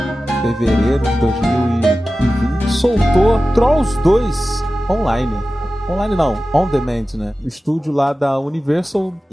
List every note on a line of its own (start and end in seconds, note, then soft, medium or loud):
0.00 0.50 C#2 medium
0.00 0.24 D#4 medium
0.00 0.29 C5 medium
0.25 0.38 C#3 medium
0.25 0.38 G#3 medium
0.25 0.38 C4 medium
0.25 0.38 F4 medium
0.25 0.39 G#4 medium
0.25 0.62 C5 medium
0.25 0.68 G#5 medium
0.64 1.27 C2 medium
0.64 0.87 C3 medium
0.64 0.87 G3 medium
0.64 0.87 A#3 medium
0.64 0.87 E4 medium
0.64 1.01 G4 medium
0.64 0.87 G4 medium
0.68 1.07 E5 medium
1.01 1.15 C3 medium
1.01 1.15 G3 medium
1.01 1.15 A#3 medium
1.01 1.15 E4 medium
1.01 1.16 G4 medium
1.01 1.39 A#4 medium
1.05 1.43 G5 medium
1.27 1.43 A#3 soft
1.27 1.43 E4 soft
1.27 1.42 G4 medium
1.40 2.04 F2 medium
1.40 1.64 F3 medium
1.40 1.64 C4 medium
1.40 1.64 D#4 medium
1.40 1.77 G#4 medium
1.40 1.79 F5 loud
1.44 1.64 G#4 medium
1.79 1.93 F3 medium
1.79 1.93 C4 medium
1.79 1.93 D#4 loud
1.79 1.91 G4 medium
1.79 1.93 G#4 medium
1.84 1.90 D#5 medium
2.03 2.78 G4 medium
2.03 2.79 E5 medium
2.19 2.82 C2 medium
2.19 2.42 C3 medium
2.19 2.42 G3 medium
2.19 2.42 A#3 medium
2.19 2.42 E4 medium
2.19 2.42 G4 medium
2.60 2.71 C3 medium
2.60 2.71 G3 medium
2.60 2.71 A#3 medium
2.60 2.71 E4 medium
2.60 2.71 G4 medium
2.84 2.98 A#3 soft
2.84 2.98 E4 soft
2.84 2.98 G4 medium
2.96 7.40 F1 medium
2.96 7.45 F3 medium
2.96 7.47 C4 medium
2.96 7.47 D#4 medium
2.96 6.84 G#4 medium
2.96 7.48 G#4 medium
3.01 7.45 F5 medium